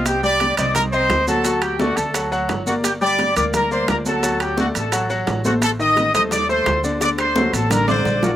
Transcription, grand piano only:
\new Staff \with { instrumentName = "Grand piano" } { \time 4/4 \key d \phrygian \tempo 4 = 173 <c' c'' ees''>8 <g g' g''>4 <c' c'' ees''>4 <c' c'' ees''>4 <fis fis' fis''>8 | <fis fis' fis''>4 <a a' d''>4 <fis fis' fis''>8 <fis fis' fis''>4 <bes bes' d''>8~ | <bes bes' d''>8 <g g' g''>4 <bes bes' d''>4 <bes bes' d''>4 <fis fis' fis''>8 | <fis fis' fis''>4 <a a' d''>4 <fis fis' fis''>8 <fis fis' fis''>4 <a a' c''>8~ |
<a a' c''>8 <ees ees' ees''>4 <a a' c''>4 <a a' c''>4 <d d' d''>8 | <d d' d''>4 <fis fis' a'>4 <d d' d''>8 <d d' d''>4 <f f' bes'>8 | }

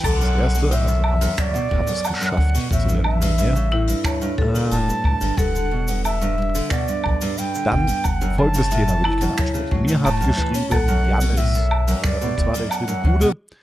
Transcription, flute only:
\new Staff \with { instrumentName = "Flute" } { \time 4/4 \key b \minor \tempo 4 = 90 fis''4 e''4 d''4 fis''4 | e''8 e''2 r8 a''4 | fis''4 e''4 d''4 g''4 | fis''8 a''2 r8 a''4 |
fis''4 e''4 d''4 fis''4 | }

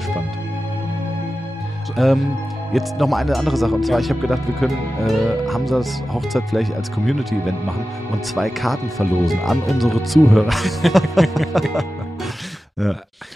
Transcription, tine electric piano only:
<<
  \new Staff \with { instrumentName = "Tine electric piano" } { \time 4/4 \key cis \minor \tempo 4 = 78 r2. gis''16 e''16 dis''8 | r1 | r1 | r1 | }
  \new Staff \with { instrumentName = "Tine electric piano" } { \time 4/4 \key cis \minor gis,8 e'8 e8 e'8 gis,8 bis8 dis'8 bis8 | cis,8 cis8 e8 cis8 gis8 cis8 gis8 cis8 | gis,8 b8 dis'8 b8 fis'8 b8 fis'8 b8 | fis,8 ais8 cis'8 ais8 dis'8 ais8 dis'8 ais8 | }
>>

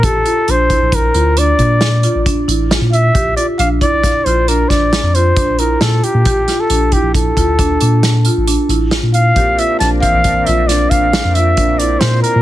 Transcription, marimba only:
\new Staff \with { instrumentName = "Marimba" } { \time 7/4 \key bes \lydian \tempo 4 = 135 g'8 f'8 d'8 e'4 f'8 d'8 d'4 f'8 d'8 e'8 f'4 | g'8 f'8 d'8 e'4 f'8 d'8 d'4 f'8 d'8 e'8 f'4 | g'8 f'8 d'8 e'4 f'8 d'8 d'4 f'8 d'8 e'8 f'4 | g'8 f'8 d'8 e4 f'8 d'8 d'4 f'8 d'8 e'8 f'4 | }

